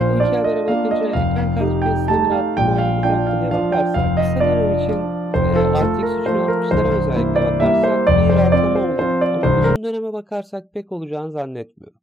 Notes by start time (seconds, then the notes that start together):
Already playing: A#1 A#2 C5 F5
0.20 D4 F4 D5
0.44 D#5
0.68 A#3 D4 F4 F5
0.91 D#5
1.13 F1 F2 F5
1.59 D#4 G4
1.82 G5
2.08 A3 D#4 G4 A5
2.32 F5
2.57 A#1 A#2 G5
2.78 F5
3.03 D4 F4 G5
3.27 F5
3.51 F3 D4 F4 F5
3.72 G5
3.94 F1 F2 F5
4.17 D#5
4.40 D4 F4 D5
4.88 F3 D4 F4
5.34 F1 F2 C5
5.56 A4
5.80 A3 F4 A4
6.03 A#4
6.26 F3 A3 F4 C5
6.48 A#4
6.71 C1 C2 C5
7.16 A#3 E4
7.36 D5
7.60 G3 A#3 E4 E5
7.83 C5
8.07 F1 F2 D5
8.30 C5
8.52 C4 F4 D5
8.76 C5
8.99 F3 C4 F4 C5
9.21 D5
9.43 C1 C2 C5
9.64 A#4